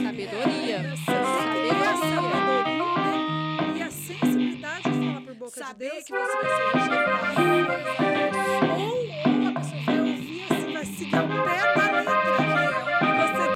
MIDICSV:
0, 0, Header, 1, 7, 480
1, 0, Start_track
1, 0, Key_signature, -3, "minor"
1, 0, Tempo, 314136
1, 205, Time_signature, 4, 2, 24, 8
1, 20695, End_track
2, 0, Start_track
2, 0, Title_t, "Accordion"
2, 0, Program_c, 0, 21
2, 9350, Note_on_c, 0, 67, 64
2, 9350, Note_on_c, 0, 71, 75
2, 9565, Note_off_c, 0, 67, 0
2, 9565, Note_off_c, 0, 71, 0
2, 9583, Note_on_c, 0, 68, 60
2, 9583, Note_on_c, 0, 72, 79
2, 9802, Note_off_c, 0, 68, 0
2, 9802, Note_off_c, 0, 72, 0
2, 9831, Note_on_c, 0, 75, 95
2, 9832, Note_on_c, 0, 72, 74
2, 10269, Note_off_c, 0, 75, 0
2, 10270, Note_off_c, 0, 72, 0
2, 10309, Note_on_c, 0, 79, 96
2, 10310, Note_on_c, 0, 75, 76
2, 10525, Note_off_c, 0, 75, 0
2, 10525, Note_off_c, 0, 79, 0
2, 10547, Note_on_c, 0, 77, 97
2, 10549, Note_on_c, 0, 74, 77
2, 10765, Note_off_c, 0, 74, 0
2, 10782, Note_on_c, 0, 75, 101
2, 10787, Note_off_c, 0, 77, 0
2, 10788, Note_on_c, 0, 72, 78
2, 11001, Note_off_c, 0, 75, 0
2, 11004, Note_off_c, 0, 72, 0
2, 11027, Note_on_c, 0, 77, 82
2, 11035, Note_on_c, 0, 74, 69
2, 11132, Note_off_c, 0, 77, 0
2, 11138, Note_off_c, 0, 74, 0
2, 11255, Note_on_c, 0, 79, 106
2, 11265, Note_on_c, 0, 75, 81
2, 11701, Note_off_c, 0, 79, 0
2, 11706, Note_off_c, 0, 75, 0
2, 11737, Note_on_c, 0, 77, 90
2, 11747, Note_on_c, 0, 72, 71
2, 11844, Note_off_c, 0, 77, 0
2, 11852, Note_off_c, 0, 72, 0
2, 11984, Note_on_c, 0, 75, 85
2, 11997, Note_on_c, 0, 72, 72
2, 12089, Note_off_c, 0, 75, 0
2, 12099, Note_off_c, 0, 72, 0
2, 12216, Note_on_c, 0, 74, 89
2, 12232, Note_on_c, 0, 67, 73
2, 12661, Note_off_c, 0, 74, 0
2, 12669, Note_off_c, 0, 67, 0
2, 12694, Note_on_c, 0, 72, 82
2, 12705, Note_on_c, 0, 67, 64
2, 13363, Note_off_c, 0, 72, 0
2, 13369, Note_off_c, 0, 67, 0
2, 17022, Note_on_c, 0, 71, 82
2, 17028, Note_on_c, 0, 67, 66
2, 17127, Note_off_c, 0, 71, 0
2, 17131, Note_off_c, 0, 67, 0
2, 17261, Note_on_c, 0, 72, 88
2, 17263, Note_on_c, 0, 68, 69
2, 17479, Note_off_c, 0, 72, 0
2, 17480, Note_off_c, 0, 68, 0
2, 17494, Note_on_c, 0, 75, 96
2, 17502, Note_on_c, 0, 72, 70
2, 17601, Note_off_c, 0, 75, 0
2, 17607, Note_off_c, 0, 72, 0
2, 17734, Note_on_c, 0, 77, 98
2, 17741, Note_on_c, 0, 74, 78
2, 17955, Note_off_c, 0, 77, 0
2, 17959, Note_off_c, 0, 74, 0
2, 17966, Note_on_c, 0, 79, 101
2, 17977, Note_on_c, 0, 75, 78
2, 18190, Note_off_c, 0, 79, 0
2, 18197, Note_off_c, 0, 75, 0
2, 18210, Note_on_c, 0, 77, 102
2, 18217, Note_on_c, 0, 74, 71
2, 18318, Note_off_c, 0, 77, 0
2, 18323, Note_off_c, 0, 74, 0
2, 18446, Note_on_c, 0, 75, 104
2, 18458, Note_on_c, 0, 72, 74
2, 18893, Note_off_c, 0, 75, 0
2, 18900, Note_off_c, 0, 72, 0
2, 18925, Note_on_c, 0, 79, 94
2, 18938, Note_on_c, 0, 75, 78
2, 19149, Note_off_c, 0, 79, 0
2, 19156, Note_off_c, 0, 75, 0
2, 19163, Note_on_c, 0, 77, 97
2, 19175, Note_on_c, 0, 74, 73
2, 19388, Note_off_c, 0, 77, 0
2, 19395, Note_off_c, 0, 74, 0
2, 19413, Note_on_c, 0, 75, 93
2, 19424, Note_on_c, 0, 72, 72
2, 19520, Note_off_c, 0, 75, 0
2, 19528, Note_off_c, 0, 72, 0
2, 19651, Note_on_c, 0, 77, 89
2, 19664, Note_on_c, 0, 74, 73
2, 19872, Note_off_c, 0, 77, 0
2, 19879, Note_off_c, 0, 74, 0
2, 19888, Note_on_c, 0, 79, 98
2, 19899, Note_on_c, 0, 75, 70
2, 20339, Note_off_c, 0, 75, 0
2, 20366, Note_on_c, 0, 75, 80
2, 20376, Note_on_c, 0, 72, 64
2, 20381, Note_off_c, 0, 79, 0
2, 20695, Note_off_c, 0, 72, 0
2, 20695, Note_off_c, 0, 75, 0
2, 20695, End_track
3, 0, Start_track
3, 0, Title_t, "Tenor saxophone"
3, 0, Program_c, 1, 66
3, 1654, Note_on_c, 1, 59, 87
3, 1887, Note_on_c, 1, 60, 85
3, 1910, Note_off_c, 1, 59, 0
3, 2118, Note_on_c, 1, 63, 86
3, 2141, Note_off_c, 1, 60, 0
3, 2596, Note_on_c, 1, 67, 89
3, 2619, Note_off_c, 1, 63, 0
3, 2826, Note_off_c, 1, 67, 0
3, 2835, Note_on_c, 1, 65, 82
3, 3063, Note_off_c, 1, 65, 0
3, 3078, Note_on_c, 1, 63, 94
3, 3317, Note_on_c, 1, 65, 86
3, 3340, Note_off_c, 1, 63, 0
3, 3557, Note_on_c, 1, 67, 92
3, 3580, Note_off_c, 1, 65, 0
3, 4036, Note_off_c, 1, 67, 0
3, 4045, Note_on_c, 1, 63, 82
3, 4276, Note_on_c, 1, 65, 85
3, 4299, Note_off_c, 1, 63, 0
3, 4516, Note_on_c, 1, 67, 84
3, 4539, Note_off_c, 1, 65, 0
3, 4754, Note_off_c, 1, 67, 0
3, 4763, Note_on_c, 1, 63, 72
3, 5665, Note_off_c, 1, 63, 0
3, 20695, End_track
4, 0, Start_track
4, 0, Title_t, "Nylon-string guitar"
4, 0, Program_c, 2, 24
4, 680, Note_on_c, 2, 60, 87
4, 690, Note_on_c, 2, 63, 75
4, 697, Note_on_c, 2, 67, 91
4, 1020, Note_off_c, 2, 60, 0
4, 1022, Note_off_c, 2, 63, 0
4, 1027, Note_off_c, 2, 67, 0
4, 1644, Note_on_c, 2, 60, 64
4, 1657, Note_on_c, 2, 63, 61
4, 1657, Note_on_c, 2, 67, 73
4, 1982, Note_off_c, 2, 60, 0
4, 1985, Note_off_c, 2, 63, 0
4, 1987, Note_off_c, 2, 67, 0
4, 2603, Note_on_c, 2, 60, 72
4, 2615, Note_on_c, 2, 63, 64
4, 2617, Note_on_c, 2, 67, 74
4, 2942, Note_off_c, 2, 60, 0
4, 2945, Note_off_c, 2, 63, 0
4, 2948, Note_off_c, 2, 67, 0
4, 3562, Note_on_c, 2, 60, 69
4, 3567, Note_on_c, 2, 63, 61
4, 3578, Note_on_c, 2, 67, 77
4, 3901, Note_off_c, 2, 60, 0
4, 3904, Note_off_c, 2, 63, 0
4, 3907, Note_off_c, 2, 67, 0
4, 4521, Note_on_c, 2, 60, 69
4, 4527, Note_on_c, 2, 63, 64
4, 4532, Note_on_c, 2, 67, 76
4, 4861, Note_off_c, 2, 60, 0
4, 4863, Note_off_c, 2, 63, 0
4, 4866, Note_off_c, 2, 67, 0
4, 5483, Note_on_c, 2, 60, 82
4, 5492, Note_on_c, 2, 63, 77
4, 5495, Note_on_c, 2, 67, 85
4, 5822, Note_off_c, 2, 60, 0
4, 5824, Note_off_c, 2, 63, 0
4, 5828, Note_off_c, 2, 67, 0
4, 6443, Note_on_c, 2, 59, 87
4, 6451, Note_on_c, 2, 62, 76
4, 6453, Note_on_c, 2, 67, 89
4, 6783, Note_off_c, 2, 59, 0
4, 6786, Note_off_c, 2, 62, 0
4, 6788, Note_off_c, 2, 67, 0
4, 7410, Note_on_c, 2, 59, 83
4, 7416, Note_on_c, 2, 62, 70
4, 7426, Note_on_c, 2, 67, 94
4, 7747, Note_off_c, 2, 59, 0
4, 7750, Note_off_c, 2, 62, 0
4, 7753, Note_off_c, 2, 67, 0
4, 10295, Note_on_c, 2, 60, 77
4, 10304, Note_on_c, 2, 63, 67
4, 10307, Note_on_c, 2, 67, 82
4, 10631, Note_off_c, 2, 60, 0
4, 10634, Note_off_c, 2, 63, 0
4, 10636, Note_off_c, 2, 67, 0
4, 11257, Note_on_c, 2, 60, 73
4, 11263, Note_on_c, 2, 63, 66
4, 11271, Note_on_c, 2, 65, 85
4, 11591, Note_off_c, 2, 60, 0
4, 11594, Note_off_c, 2, 63, 0
4, 11596, Note_off_c, 2, 65, 0
4, 12209, Note_on_c, 2, 60, 79
4, 12219, Note_on_c, 2, 63, 71
4, 12222, Note_on_c, 2, 67, 81
4, 12548, Note_off_c, 2, 60, 0
4, 12549, Note_off_c, 2, 63, 0
4, 12553, Note_off_c, 2, 67, 0
4, 13165, Note_on_c, 2, 60, 73
4, 13173, Note_on_c, 2, 63, 70
4, 13177, Note_on_c, 2, 67, 83
4, 13505, Note_off_c, 2, 60, 0
4, 13507, Note_off_c, 2, 63, 0
4, 13511, Note_off_c, 2, 67, 0
4, 14127, Note_on_c, 2, 59, 93
4, 14133, Note_on_c, 2, 62, 83
4, 14141, Note_on_c, 2, 67, 106
4, 14465, Note_off_c, 2, 59, 0
4, 14468, Note_off_c, 2, 62, 0
4, 14473, Note_off_c, 2, 67, 0
4, 15085, Note_on_c, 2, 59, 88
4, 15092, Note_on_c, 2, 62, 84
4, 15102, Note_on_c, 2, 67, 96
4, 15424, Note_off_c, 2, 59, 0
4, 15428, Note_off_c, 2, 62, 0
4, 15430, Note_off_c, 2, 67, 0
4, 16040, Note_on_c, 2, 60, 95
4, 16047, Note_on_c, 2, 63, 82
4, 16054, Note_on_c, 2, 67, 104
4, 16381, Note_off_c, 2, 60, 0
4, 16385, Note_off_c, 2, 63, 0
4, 16386, Note_off_c, 2, 67, 0
4, 16995, Note_on_c, 2, 60, 68
4, 17004, Note_on_c, 2, 63, 68
4, 17007, Note_on_c, 2, 67, 79
4, 17339, Note_off_c, 2, 60, 0
4, 17342, Note_off_c, 2, 63, 0
4, 17344, Note_off_c, 2, 67, 0
4, 17960, Note_on_c, 2, 60, 75
4, 17965, Note_on_c, 2, 63, 65
4, 17972, Note_on_c, 2, 67, 87
4, 18300, Note_off_c, 2, 60, 0
4, 18301, Note_off_c, 2, 63, 0
4, 18306, Note_off_c, 2, 67, 0
4, 18922, Note_on_c, 2, 60, 73
4, 18931, Note_on_c, 2, 63, 68
4, 18938, Note_on_c, 2, 67, 79
4, 19261, Note_off_c, 2, 60, 0
4, 19265, Note_off_c, 2, 63, 0
4, 19269, Note_off_c, 2, 67, 0
4, 19873, Note_on_c, 2, 60, 77
4, 19880, Note_on_c, 2, 63, 68
4, 19888, Note_on_c, 2, 67, 83
4, 20215, Note_off_c, 2, 60, 0
4, 20219, Note_off_c, 2, 63, 0
4, 20223, Note_off_c, 2, 67, 0
4, 20695, End_track
5, 0, Start_track
5, 0, Title_t, "Fingered electric bass"
5, 0, Program_c, 3, 33
5, 205, Note_on_c, 3, 36, 83
5, 973, Note_off_c, 3, 36, 0
5, 1166, Note_on_c, 3, 39, 80
5, 1550, Note_off_c, 3, 39, 0
5, 1647, Note_on_c, 3, 43, 81
5, 2030, Note_off_c, 3, 43, 0
5, 2129, Note_on_c, 3, 36, 87
5, 2896, Note_off_c, 3, 36, 0
5, 3087, Note_on_c, 3, 39, 78
5, 3471, Note_off_c, 3, 39, 0
5, 3571, Note_on_c, 3, 43, 81
5, 3953, Note_off_c, 3, 43, 0
5, 4050, Note_on_c, 3, 36, 83
5, 4817, Note_off_c, 3, 36, 0
5, 5004, Note_on_c, 3, 39, 82
5, 5390, Note_off_c, 3, 39, 0
5, 5486, Note_on_c, 3, 43, 76
5, 5871, Note_off_c, 3, 43, 0
5, 5968, Note_on_c, 3, 31, 93
5, 6737, Note_off_c, 3, 31, 0
5, 6933, Note_on_c, 3, 35, 78
5, 7316, Note_off_c, 3, 35, 0
5, 7411, Note_on_c, 3, 38, 88
5, 7795, Note_off_c, 3, 38, 0
5, 9816, Note_on_c, 3, 36, 112
5, 10583, Note_off_c, 3, 36, 0
5, 10779, Note_on_c, 3, 43, 92
5, 10968, Note_off_c, 3, 43, 0
5, 11015, Note_on_c, 3, 43, 91
5, 11206, Note_off_c, 3, 43, 0
5, 11252, Note_on_c, 3, 39, 92
5, 11637, Note_off_c, 3, 39, 0
5, 11734, Note_on_c, 3, 36, 107
5, 12501, Note_off_c, 3, 36, 0
5, 12689, Note_on_c, 3, 43, 99
5, 12883, Note_off_c, 3, 43, 0
5, 12933, Note_on_c, 3, 43, 94
5, 13125, Note_off_c, 3, 43, 0
5, 13168, Note_on_c, 3, 39, 93
5, 13554, Note_off_c, 3, 39, 0
5, 13651, Note_on_c, 3, 31, 105
5, 14419, Note_off_c, 3, 31, 0
5, 14604, Note_on_c, 3, 38, 99
5, 14799, Note_off_c, 3, 38, 0
5, 14850, Note_on_c, 3, 38, 87
5, 15043, Note_off_c, 3, 38, 0
5, 15572, Note_on_c, 3, 36, 109
5, 16339, Note_off_c, 3, 36, 0
5, 16532, Note_on_c, 3, 43, 101
5, 16723, Note_off_c, 3, 43, 0
5, 16769, Note_on_c, 3, 43, 86
5, 16962, Note_off_c, 3, 43, 0
5, 17008, Note_on_c, 3, 39, 99
5, 17392, Note_off_c, 3, 39, 0
5, 17490, Note_on_c, 3, 36, 110
5, 18257, Note_off_c, 3, 36, 0
5, 18450, Note_on_c, 3, 43, 88
5, 18641, Note_off_c, 3, 43, 0
5, 18688, Note_on_c, 3, 43, 84
5, 18880, Note_off_c, 3, 43, 0
5, 18922, Note_on_c, 3, 39, 94
5, 19308, Note_off_c, 3, 39, 0
5, 19403, Note_on_c, 3, 36, 105
5, 20172, Note_off_c, 3, 36, 0
5, 20369, Note_on_c, 3, 43, 91
5, 20559, Note_off_c, 3, 43, 0
5, 20608, Note_on_c, 3, 43, 95
5, 20695, Note_off_c, 3, 43, 0
5, 20695, End_track
6, 0, Start_track
6, 0, Title_t, "Two-headed folk drums"
6, 206, Note_on_c, 9, 36, 73
6, 358, Note_off_c, 9, 36, 0
6, 687, Note_on_c, 9, 37, 81
6, 840, Note_off_c, 9, 37, 0
6, 1166, Note_on_c, 9, 36, 83
6, 1319, Note_off_c, 9, 36, 0
6, 1649, Note_on_c, 9, 37, 78
6, 1802, Note_off_c, 9, 37, 0
6, 2126, Note_on_c, 9, 36, 72
6, 2279, Note_off_c, 9, 36, 0
6, 2603, Note_on_c, 9, 37, 81
6, 2756, Note_off_c, 9, 37, 0
6, 3086, Note_on_c, 9, 36, 89
6, 3239, Note_off_c, 9, 36, 0
6, 3327, Note_on_c, 9, 37, 71
6, 3480, Note_off_c, 9, 37, 0
6, 3568, Note_on_c, 9, 37, 79
6, 3721, Note_off_c, 9, 37, 0
6, 4047, Note_on_c, 9, 36, 75
6, 4200, Note_off_c, 9, 36, 0
6, 4522, Note_on_c, 9, 37, 79
6, 4674, Note_off_c, 9, 37, 0
6, 5004, Note_on_c, 9, 36, 80
6, 5157, Note_off_c, 9, 36, 0
6, 5484, Note_on_c, 9, 36, 68
6, 5484, Note_on_c, 9, 37, 85
6, 5637, Note_off_c, 9, 36, 0
6, 5637, Note_off_c, 9, 37, 0
6, 5965, Note_on_c, 9, 36, 82
6, 6118, Note_off_c, 9, 36, 0
6, 6451, Note_on_c, 9, 37, 76
6, 6604, Note_off_c, 9, 37, 0
6, 6930, Note_on_c, 9, 36, 85
6, 7083, Note_off_c, 9, 36, 0
6, 7413, Note_on_c, 9, 37, 80
6, 7566, Note_off_c, 9, 37, 0
6, 9816, Note_on_c, 9, 36, 83
6, 9969, Note_off_c, 9, 36, 0
6, 10292, Note_on_c, 9, 37, 84
6, 10445, Note_off_c, 9, 37, 0
6, 11249, Note_on_c, 9, 37, 88
6, 11252, Note_on_c, 9, 36, 86
6, 11402, Note_off_c, 9, 37, 0
6, 11404, Note_off_c, 9, 36, 0
6, 11733, Note_on_c, 9, 36, 83
6, 11886, Note_off_c, 9, 36, 0
6, 12208, Note_on_c, 9, 37, 86
6, 12361, Note_off_c, 9, 37, 0
6, 13166, Note_on_c, 9, 37, 85
6, 13169, Note_on_c, 9, 36, 89
6, 13319, Note_off_c, 9, 37, 0
6, 13322, Note_off_c, 9, 36, 0
6, 13651, Note_on_c, 9, 36, 80
6, 13803, Note_off_c, 9, 36, 0
6, 14132, Note_on_c, 9, 37, 89
6, 14285, Note_off_c, 9, 37, 0
6, 14608, Note_on_c, 9, 37, 81
6, 14760, Note_off_c, 9, 37, 0
6, 15090, Note_on_c, 9, 36, 83
6, 15093, Note_on_c, 9, 37, 89
6, 15243, Note_off_c, 9, 36, 0
6, 15245, Note_off_c, 9, 37, 0
6, 15572, Note_on_c, 9, 36, 89
6, 15725, Note_off_c, 9, 36, 0
6, 16058, Note_on_c, 9, 37, 82
6, 16211, Note_off_c, 9, 37, 0
6, 17009, Note_on_c, 9, 36, 84
6, 17013, Note_on_c, 9, 37, 86
6, 17162, Note_off_c, 9, 36, 0
6, 17166, Note_off_c, 9, 37, 0
6, 17487, Note_on_c, 9, 36, 83
6, 17640, Note_off_c, 9, 36, 0
6, 17968, Note_on_c, 9, 37, 89
6, 18120, Note_off_c, 9, 37, 0
6, 18443, Note_on_c, 9, 37, 82
6, 18595, Note_off_c, 9, 37, 0
6, 18922, Note_on_c, 9, 37, 90
6, 18923, Note_on_c, 9, 36, 85
6, 19075, Note_off_c, 9, 37, 0
6, 19076, Note_off_c, 9, 36, 0
6, 19405, Note_on_c, 9, 36, 89
6, 19557, Note_off_c, 9, 36, 0
6, 19886, Note_on_c, 9, 37, 86
6, 20039, Note_off_c, 9, 37, 0
6, 20695, End_track
7, 0, Start_track
7, 0, Title_t, "Drums"
7, 210, Note_on_c, 9, 74, 67
7, 363, Note_off_c, 9, 74, 0
7, 683, Note_on_c, 9, 63, 80
7, 689, Note_on_c, 9, 73, 70
7, 836, Note_off_c, 9, 63, 0
7, 842, Note_off_c, 9, 73, 0
7, 924, Note_on_c, 9, 73, 65
7, 1077, Note_off_c, 9, 73, 0
7, 1166, Note_on_c, 9, 74, 61
7, 1319, Note_off_c, 9, 74, 0
7, 1645, Note_on_c, 9, 63, 78
7, 1654, Note_on_c, 9, 73, 67
7, 1797, Note_off_c, 9, 63, 0
7, 1806, Note_off_c, 9, 73, 0
7, 1889, Note_on_c, 9, 73, 60
7, 2041, Note_off_c, 9, 73, 0
7, 2128, Note_on_c, 9, 74, 65
7, 2281, Note_off_c, 9, 74, 0
7, 2603, Note_on_c, 9, 63, 73
7, 2609, Note_on_c, 9, 73, 69
7, 2756, Note_off_c, 9, 63, 0
7, 2762, Note_off_c, 9, 73, 0
7, 2851, Note_on_c, 9, 73, 68
7, 3004, Note_off_c, 9, 73, 0
7, 3095, Note_on_c, 9, 74, 63
7, 3247, Note_off_c, 9, 74, 0
7, 3563, Note_on_c, 9, 63, 75
7, 3574, Note_on_c, 9, 73, 67
7, 3715, Note_off_c, 9, 63, 0
7, 3727, Note_off_c, 9, 73, 0
7, 3816, Note_on_c, 9, 73, 61
7, 3969, Note_off_c, 9, 73, 0
7, 4052, Note_on_c, 9, 74, 64
7, 4204, Note_off_c, 9, 74, 0
7, 4527, Note_on_c, 9, 63, 81
7, 4535, Note_on_c, 9, 73, 68
7, 4680, Note_off_c, 9, 63, 0
7, 4688, Note_off_c, 9, 73, 0
7, 4775, Note_on_c, 9, 73, 71
7, 4928, Note_off_c, 9, 73, 0
7, 5013, Note_on_c, 9, 74, 62
7, 5166, Note_off_c, 9, 74, 0
7, 5488, Note_on_c, 9, 63, 75
7, 5492, Note_on_c, 9, 73, 67
7, 5640, Note_off_c, 9, 63, 0
7, 5645, Note_off_c, 9, 73, 0
7, 5735, Note_on_c, 9, 73, 60
7, 5888, Note_off_c, 9, 73, 0
7, 5971, Note_on_c, 9, 74, 61
7, 6124, Note_off_c, 9, 74, 0
7, 6448, Note_on_c, 9, 63, 76
7, 6453, Note_on_c, 9, 73, 66
7, 6601, Note_off_c, 9, 63, 0
7, 6606, Note_off_c, 9, 73, 0
7, 6696, Note_on_c, 9, 73, 70
7, 6848, Note_off_c, 9, 73, 0
7, 6939, Note_on_c, 9, 74, 63
7, 7092, Note_off_c, 9, 74, 0
7, 7407, Note_on_c, 9, 63, 80
7, 7416, Note_on_c, 9, 73, 63
7, 7560, Note_off_c, 9, 63, 0
7, 7568, Note_off_c, 9, 73, 0
7, 7660, Note_on_c, 9, 73, 62
7, 7813, Note_off_c, 9, 73, 0
7, 9813, Note_on_c, 9, 63, 33
7, 9823, Note_on_c, 9, 74, 65
7, 9966, Note_off_c, 9, 63, 0
7, 9976, Note_off_c, 9, 74, 0
7, 10291, Note_on_c, 9, 63, 90
7, 10302, Note_on_c, 9, 73, 75
7, 10444, Note_off_c, 9, 63, 0
7, 10455, Note_off_c, 9, 73, 0
7, 10541, Note_on_c, 9, 73, 76
7, 10694, Note_off_c, 9, 73, 0
7, 10774, Note_on_c, 9, 63, 33
7, 10777, Note_on_c, 9, 74, 72
7, 10927, Note_off_c, 9, 63, 0
7, 10930, Note_off_c, 9, 74, 0
7, 11249, Note_on_c, 9, 63, 88
7, 11259, Note_on_c, 9, 73, 75
7, 11402, Note_off_c, 9, 63, 0
7, 11412, Note_off_c, 9, 73, 0
7, 11496, Note_on_c, 9, 73, 63
7, 11649, Note_off_c, 9, 73, 0
7, 11734, Note_on_c, 9, 74, 75
7, 11737, Note_on_c, 9, 63, 33
7, 11887, Note_off_c, 9, 74, 0
7, 11890, Note_off_c, 9, 63, 0
7, 12210, Note_on_c, 9, 63, 84
7, 12215, Note_on_c, 9, 73, 69
7, 12363, Note_off_c, 9, 63, 0
7, 12367, Note_off_c, 9, 73, 0
7, 12450, Note_on_c, 9, 73, 74
7, 12452, Note_on_c, 9, 64, 75
7, 12603, Note_off_c, 9, 73, 0
7, 12605, Note_off_c, 9, 64, 0
7, 12689, Note_on_c, 9, 74, 68
7, 12696, Note_on_c, 9, 63, 35
7, 12841, Note_off_c, 9, 74, 0
7, 12848, Note_off_c, 9, 63, 0
7, 13167, Note_on_c, 9, 63, 83
7, 13167, Note_on_c, 9, 64, 92
7, 13170, Note_on_c, 9, 73, 77
7, 13320, Note_off_c, 9, 63, 0
7, 13320, Note_off_c, 9, 64, 0
7, 13323, Note_off_c, 9, 73, 0
7, 13411, Note_on_c, 9, 73, 69
7, 13563, Note_off_c, 9, 73, 0
7, 13651, Note_on_c, 9, 63, 34
7, 13651, Note_on_c, 9, 74, 69
7, 13803, Note_off_c, 9, 63, 0
7, 13804, Note_off_c, 9, 74, 0
7, 14132, Note_on_c, 9, 63, 84
7, 14132, Note_on_c, 9, 73, 73
7, 14284, Note_off_c, 9, 63, 0
7, 14284, Note_off_c, 9, 73, 0
7, 14371, Note_on_c, 9, 73, 74
7, 14524, Note_off_c, 9, 73, 0
7, 14611, Note_on_c, 9, 74, 68
7, 14612, Note_on_c, 9, 63, 33
7, 14764, Note_off_c, 9, 63, 0
7, 14764, Note_off_c, 9, 74, 0
7, 15094, Note_on_c, 9, 63, 82
7, 15098, Note_on_c, 9, 73, 73
7, 15247, Note_off_c, 9, 63, 0
7, 15251, Note_off_c, 9, 73, 0
7, 15340, Note_on_c, 9, 73, 67
7, 15493, Note_off_c, 9, 73, 0
7, 15572, Note_on_c, 9, 63, 34
7, 15578, Note_on_c, 9, 74, 72
7, 15725, Note_off_c, 9, 63, 0
7, 15731, Note_off_c, 9, 74, 0
7, 16048, Note_on_c, 9, 63, 83
7, 16056, Note_on_c, 9, 73, 72
7, 16200, Note_off_c, 9, 63, 0
7, 16209, Note_off_c, 9, 73, 0
7, 16299, Note_on_c, 9, 73, 71
7, 16451, Note_off_c, 9, 73, 0
7, 16527, Note_on_c, 9, 63, 31
7, 16540, Note_on_c, 9, 74, 66
7, 16680, Note_off_c, 9, 63, 0
7, 16693, Note_off_c, 9, 74, 0
7, 17008, Note_on_c, 9, 63, 86
7, 17008, Note_on_c, 9, 64, 88
7, 17019, Note_on_c, 9, 73, 73
7, 17161, Note_off_c, 9, 63, 0
7, 17161, Note_off_c, 9, 64, 0
7, 17172, Note_off_c, 9, 73, 0
7, 17256, Note_on_c, 9, 73, 64
7, 17408, Note_off_c, 9, 73, 0
7, 17487, Note_on_c, 9, 63, 33
7, 17493, Note_on_c, 9, 74, 71
7, 17639, Note_off_c, 9, 63, 0
7, 17646, Note_off_c, 9, 74, 0
7, 17959, Note_on_c, 9, 63, 84
7, 17974, Note_on_c, 9, 73, 72
7, 18112, Note_off_c, 9, 63, 0
7, 18126, Note_off_c, 9, 73, 0
7, 18213, Note_on_c, 9, 73, 70
7, 18366, Note_off_c, 9, 73, 0
7, 18438, Note_on_c, 9, 63, 36
7, 18452, Note_on_c, 9, 74, 74
7, 18591, Note_off_c, 9, 63, 0
7, 18605, Note_off_c, 9, 74, 0
7, 18918, Note_on_c, 9, 63, 86
7, 18931, Note_on_c, 9, 73, 75
7, 19071, Note_off_c, 9, 63, 0
7, 19084, Note_off_c, 9, 73, 0
7, 19170, Note_on_c, 9, 73, 72
7, 19323, Note_off_c, 9, 73, 0
7, 19400, Note_on_c, 9, 63, 34
7, 19404, Note_on_c, 9, 74, 71
7, 19553, Note_off_c, 9, 63, 0
7, 19557, Note_off_c, 9, 74, 0
7, 19879, Note_on_c, 9, 63, 86
7, 19891, Note_on_c, 9, 73, 75
7, 20032, Note_off_c, 9, 63, 0
7, 20044, Note_off_c, 9, 73, 0
7, 20117, Note_on_c, 9, 64, 73
7, 20131, Note_on_c, 9, 73, 70
7, 20270, Note_off_c, 9, 64, 0
7, 20284, Note_off_c, 9, 73, 0
7, 20358, Note_on_c, 9, 63, 34
7, 20366, Note_on_c, 9, 74, 66
7, 20511, Note_off_c, 9, 63, 0
7, 20519, Note_off_c, 9, 74, 0
7, 20695, End_track
0, 0, End_of_file